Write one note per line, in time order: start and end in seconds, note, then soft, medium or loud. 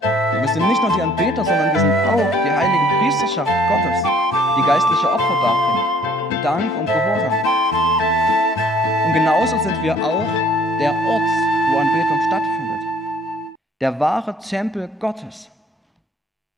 0.02 0.60 A2 medium
0.02 0.30 E4 loud
0.02 0.31 A4 medium
0.02 0.43 C5 medium
0.02 0.32 C5 medium
0.02 0.29 E5 medium
0.02 0.43 E5 medium
0.02 0.31 A5 loud
0.31 0.59 C4 medium
0.31 0.46 E4 medium
0.31 0.60 E4 medium
0.31 0.45 A4 medium
0.31 0.59 A4 medium
0.31 0.46 E5 medium
0.31 0.45 A5 medium
0.46 0.59 E4 soft
0.46 0.59 A4 medium
0.46 0.52 E5 medium
0.46 0.59 A5 medium
0.46 0.53 A5 loud
0.59 1.06 C4 medium
0.59 0.88 E4 medium
0.59 1.07 E4 medium
0.59 0.88 A4 medium
0.59 1.07 A4 medium
0.59 0.89 C5 medium
0.59 0.87 E5 medium
0.59 0.88 G5 medium
0.59 0.89 A5 loud
0.59 0.87 C6 medium
0.88 1.45 E2 medium
0.88 1.04 E4 medium
0.88 1.03 A4 medium
0.88 1.03 E5 medium
0.88 0.96 A5 medium
0.88 1.02 A5 medium
0.88 0.95 C6 loud
1.04 1.17 E4 soft
1.04 1.17 A4 medium
1.04 1.17 A5 medium
1.17 1.45 C4 soft
1.17 1.45 E4 medium
1.17 1.46 E4 soft
1.17 1.46 A4 medium
1.17 1.47 C5 medium
1.17 1.24 E5 medium
1.17 1.45 E5 medium
1.17 1.24 A5 medium
1.17 1.46 A5 medium
1.46 1.70 C4 medium
1.46 1.60 E4 medium
1.46 1.70 E4 soft
1.46 1.59 A4 medium
1.46 1.70 A4 medium
1.46 1.75 D5 medium
1.46 1.61 E5 medium
1.46 1.76 G5 loud
1.46 1.59 A5 medium
1.60 1.74 E4 soft
1.60 1.74 A4 medium
1.60 1.74 A5 medium
1.74 2.31 G2 medium
1.74 2.04 G4 medium
1.74 2.16 B4 medium
1.74 2.02 B4 medium
1.74 2.03 D5 medium
1.74 2.16 E5 medium
1.74 2.02 G5 medium
1.74 2.03 B5 loud
2.03 2.32 B3 medium
2.03 2.32 D4 medium
2.03 2.32 G4 medium
2.03 2.18 B4 medium
2.03 2.17 D5 medium
2.03 2.18 G5 medium
2.03 2.17 B5 medium
2.17 2.33 A4 medium
2.17 2.32 B4 soft
2.17 2.34 D5 medium
2.17 2.31 D5 medium
2.17 2.32 B5 medium
2.31 2.79 B3 medium
2.31 2.79 D4 soft
2.31 2.61 G4 medium
2.31 2.79 G4 medium
2.31 2.59 B4 medium
2.31 2.62 D5 medium
2.31 2.59 D5 medium
2.31 2.58 G5 medium
2.31 2.62 G5 loud
2.31 2.60 B5 medium
2.60 3.17 D3 medium
2.60 2.75 B4 medium
2.60 2.75 D5 medium
2.60 2.75 G5 medium
2.60 3.25 G5 medium
2.60 3.25 B5 loud
2.60 2.74 B5 medium
2.75 2.88 B4 soft
2.75 2.89 D5 soft
2.75 2.89 B5 medium
2.89 3.17 B3 medium
2.89 3.18 D4 soft
2.89 3.18 G4 medium
2.89 3.17 B4 medium
2.89 3.18 D5 medium
2.89 3.17 G5 medium
2.89 3.18 B5 medium
3.18 3.41 B3 medium
3.18 3.42 D4 soft
3.18 3.42 G4 medium
3.18 3.32 B4 medium
3.18 3.31 D5 medium
3.18 3.33 G5 medium
3.18 3.30 B5 medium
3.31 3.46 B4 soft
3.31 3.47 D5 soft
3.31 3.46 B5 medium
3.46 4.03 F2 medium
3.46 3.75 A4 medium
3.46 3.76 C5 medium
3.46 4.00 F5 loud
3.46 3.76 F5 loud
3.46 3.99 A5 loud
3.74 4.02 A3 medium
3.74 4.02 C4 soft
3.74 4.03 F4 medium
3.74 3.90 A4 medium
3.74 3.90 C5 medium
3.74 3.89 F5 medium
3.90 4.04 C5 soft
3.90 4.04 F5 medium
4.03 4.49 A3 medium
4.03 4.49 C4 soft
4.03 4.50 F4 medium
4.03 4.33 A4 medium
4.03 4.33 C5 medium
4.03 4.33 F5 medium
4.03 4.30 G5 medium
4.03 4.09 D6 medium
4.08 4.30 C6 loud
4.31 4.87 C3 medium
4.31 4.47 A4 medium
4.31 4.47 C5 medium
4.31 4.46 F5 medium
4.31 5.13 A5 medium
4.31 5.14 D6 loud
4.47 4.61 C5 soft
4.47 4.61 F5 medium
4.60 4.88 A3 soft
4.60 4.89 C4 soft
4.60 4.89 F4 medium
4.60 4.89 A4 medium
4.60 4.90 C5 medium
4.60 4.90 F5 medium
4.90 5.35 A3 medium
4.90 5.35 C4 medium
4.90 5.35 F4 medium
4.90 5.04 A4 medium
4.90 5.04 C5 medium
4.90 5.03 F5 medium
5.04 5.18 C5 soft
5.04 5.18 F5 medium
5.18 5.73 C3 medium
5.18 5.45 A4 medium
5.18 5.46 C5 medium
5.18 6.27 F5 medium
5.18 5.47 F5 loud
5.18 6.27 C6 loud
5.46 5.72 A3 medium
5.46 5.73 C4 medium
5.46 5.74 F4 medium
5.46 5.60 A4 medium
5.46 5.61 C5 medium
5.46 5.60 F5 medium
5.61 5.75 C5 soft
5.61 5.75 F5 medium
5.73 6.19 A3 medium
5.73 6.19 C4 medium
5.73 6.20 F4 medium
5.73 6.03 A4 medium
5.73 6.03 C5 medium
5.73 6.03 F5 medium
6.03 6.57 C3 medium
6.03 6.17 A4 medium
6.03 6.18 C5 medium
6.03 6.17 F5 medium
6.18 6.30 C5 medium
6.18 6.30 F5 medium
6.30 6.57 A3 medium
6.30 6.57 C4 soft
6.30 6.58 F4 medium
6.30 6.58 A4 medium
6.30 6.59 C5 loud
6.30 6.57 C5 medium
6.30 6.59 F5 loud
6.58 6.81 A3 medium
6.58 6.81 C4 medium
6.58 6.82 F4 medium
6.58 6.73 A4 medium
6.58 6.73 C5 medium
6.58 6.85 E5 medium
6.58 6.72 F5 medium
6.73 6.86 C5 soft
6.73 6.87 F5 medium
6.86 7.42 A2 medium
6.86 7.14 E4 loud
6.86 7.15 A4 medium
6.86 7.15 C5 medium
6.86 7.27 C5 medium
6.86 7.27 E5 loud
6.86 7.14 E5 medium
6.86 7.15 A5 medium
7.15 7.42 A3 medium
7.15 7.42 C4 medium
7.15 7.29 E4 medium
7.15 7.42 E4 medium
7.15 7.28 A4 medium
7.15 7.29 E5 medium
7.15 7.28 A5 medium
7.30 7.44 E4 soft
7.30 7.43 A4 medium
7.30 7.43 E5 medium
7.30 7.43 A5 medium
7.30 7.43 A5 loud
7.43 7.88 A3 medium
7.43 7.89 C4 soft
7.43 7.89 E4 medium
7.43 7.70 E4 loud
7.43 7.71 A4 medium
7.43 7.72 C5 medium
7.43 7.70 E5 medium
7.43 7.70 G5 medium
7.43 7.71 A5 medium
7.43 7.70 C6 loud
7.71 8.26 E2 medium
7.71 7.85 E4 medium
7.71 7.85 A4 medium
7.71 7.86 E5 medium
7.71 8.02 A5 medium
7.71 7.83 A5 medium
7.71 8.01 C6 loud
7.84 7.99 E4 medium
7.84 7.99 A4 medium
7.84 7.99 A5 medium
7.98 8.27 A3 medium
7.98 8.27 C4 soft
7.98 8.28 E4 medium
7.98 8.27 E4 medium
7.98 8.28 A4 medium
7.98 8.28 C5 medium
7.98 8.27 E5 medium
7.98 8.57 E5 medium
7.98 8.56 A5 loud
7.98 8.28 A5 loud
8.28 8.51 A3 medium
8.28 8.51 C4 medium
8.28 8.42 E4 medium
8.28 8.51 E4 medium
8.28 8.42 A4 medium
8.28 8.42 E5 medium
8.28 8.41 A5 medium
8.42 8.56 E4 soft
8.42 8.56 A4 medium
8.42 8.56 A5 medium
8.56 9.11 A2 medium
8.56 8.83 E4 medium
8.56 8.84 A4 medium
8.56 8.85 C5 medium
8.56 9.93 E5 medium
8.56 8.83 E5 medium
8.56 9.93 A5 loud
8.56 8.85 A5 medium
8.84 9.10 A3 medium
8.84 9.10 C4 soft
8.84 9.11 E4 medium
8.84 8.98 E4 medium
8.84 8.97 A4 medium
8.84 8.98 E5 medium
8.84 8.96 A5 medium
8.98 9.13 E4 soft
8.98 9.13 A4 soft
8.98 9.12 A5 medium
9.11 9.57 A3 medium
9.11 9.57 C4 soft
9.11 9.57 E4 medium
9.11 9.40 E4 medium
9.11 9.41 A4 medium
9.11 9.41 C5 medium
9.11 9.40 E5 medium
9.11 9.41 A5 medium
9.41 9.95 E2 medium
9.41 9.55 E4 medium
9.41 9.55 A4 medium
9.41 9.55 E5 medium
9.41 9.54 A5 medium
9.55 9.67 E4 medium
9.55 9.67 A4 medium
9.55 9.68 A5 medium
9.68 9.95 A3 soft
9.68 9.95 C4 soft
9.68 9.96 E4 medium
9.68 9.95 E4 medium
9.68 9.97 A4 loud
9.68 9.97 C5 medium
9.68 9.95 E5 medium
9.68 9.97 A5 medium
9.96 10.19 A3 medium
9.96 10.19 C4 medium
9.96 10.19 E4 medium
9.96 10.11 E4 medium
9.96 10.10 A4 medium
9.96 10.11 E5 medium
9.96 10.09 A5 medium
10.10 10.26 E4 soft
10.10 10.25 A4 medium
10.10 10.24 A5 medium
10.17 13.40 A2 medium
10.17 13.43 E3 medium
10.17 13.56 C5 loud
10.23 13.45 A3 medium
10.23 13.47 E4 medium
10.23 13.48 E4 medium
10.23 13.56 E5 medium
10.23 13.47 A5 loud
10.28 13.56 E4 medium
10.28 13.51 C5 medium
10.28 13.54 E5 medium
10.33 13.56 A4 medium
10.33 13.56 A5 loud